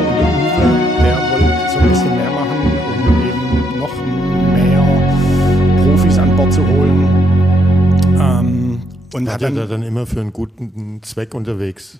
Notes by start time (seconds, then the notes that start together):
Already playing: F#3 A#3 D#4 F#4 D#5
0.19 D#2 F#3 G#3 F5
0.58 D#2 F#3 B3 F#5
0.99 D#2 F#3 A#3
1.39 D#2 F#3 B3 C#4
1.80 D#2 F#3 B3
2.22 B4
2.64 D#2 F#3 B3
3.06 D#2 F#3 B3
3.50 D#2 F#3 B3
3.93 F#1 F#2 F#3 A#3 C#4 F#4